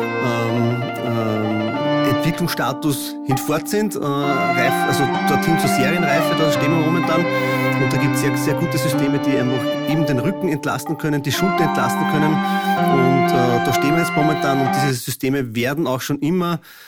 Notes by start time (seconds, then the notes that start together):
Already playing: A#2 A#3 C4 D4 F4 A#4
0.02 C5
0.48 D5
0.56 F5
0.64 D5
0.71 F5
0.82 D5
0.89 F5
0.97 D5
1.06 F5
1.11 D5
1.21 F5
1.28 D5
1.36 F5
1.43 D5, high woodblock
1.51 F5
1.60 D5
1.68 F5
1.74 D4 D5
1.78 D3
3.31 high woodblock
4.22 F3 F4 F5
4.67 G4 G5
5.11 G3 G5 A#5
5.15 G3 G4 G5, high woodblock
5.21 G4
5.29 G4
5.36 G4
5.44 G4
5.51 G4
5.60 G4 F5
5.67 G4
5.73 G4
5.81 G4
5.89 G4
5.97 G4
6.08 D3 D4 D5
6.55 C3 C4 C5
6.59 C5
7.03 G3, high woodblock
7.51 C4
7.96 D4, low woodblock
8.45 A#4 C5
8.60 C3 C5
8.92 D3 D4 D5, high woodblock
8.96 D5
9.90 D5, high woodblock, low woodblock
10.86 high woodblock
11.33 F3 F4 F5
11.37 F5
11.56 G3 G4 G5
11.66 A#5
11.74 G5
11.80 A#5
11.88 G5
11.96 A#5
12.05 G5
12.22 A#5
12.27 G4 G5
12.32 G5
12.76 F3 F4 F5, high woodblock
13.25 G4 G5
13.48 G4 G5
13.63 G4
13.71 F3 F4 F5
14.18 G4 G5
14.65 G3 G4 G5, high woodblock
14.73 G4
14.81 G4
14.87 G4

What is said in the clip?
ähm, ähm, Entwicklungsstatus hinfort sind, äh, reif, also dorthin zur Serienreife, da stehen wir momentan. Und da gibt es sehr, sehr gute Systeme, die einfach eben den Rücken entlasten können, die Schulter entlasten können. Und äh, da stehen wir jetzt momentan und diese Systeme werden auch schon immer